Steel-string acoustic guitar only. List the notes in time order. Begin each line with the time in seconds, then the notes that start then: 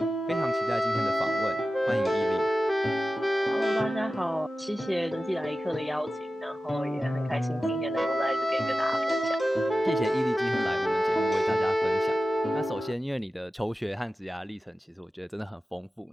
0.00 A2 E4
0.30 G4
0.95 A2 C#4
1.26 E4
1.59 G4
1.88 A2 C#4
2.05 E4
2.21 G4
2.84 A2 C#4
3.16 E4
3.46 C#4
3.62 E4
3.79 D3 C4
4.13 C4
4.78 D3 C4
5.11 A4
5.44 A4
5.73 D3 A4
6.07 A4
6.69 D3
7.01 C3
7.30 B2
7.62 A2 E4
7.94 G4
8.59 A2 C#4
8.92 C#4
9.09 E4
9.23 E4
9.40 G4
9.55 A2 E4
9.87 E4
10.05 G4
10.53 A2 C#4
10.86 E4
11.15 E4
11.32 G4
11.48 A2 E4
11.81 G4
12.44 A2 C#4
12.77 E4